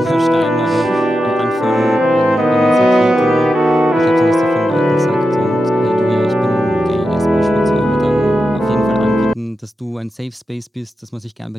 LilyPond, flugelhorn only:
\new Staff \with { instrumentName = "Flugelhorn" } { \time 3/4 \key e \minor \tempo 4 = 77 e'8 d'4. c'4 | b4. fis'8 e'4 | d'4 d'2 | e'4 gis'4 a'8 e'8 | }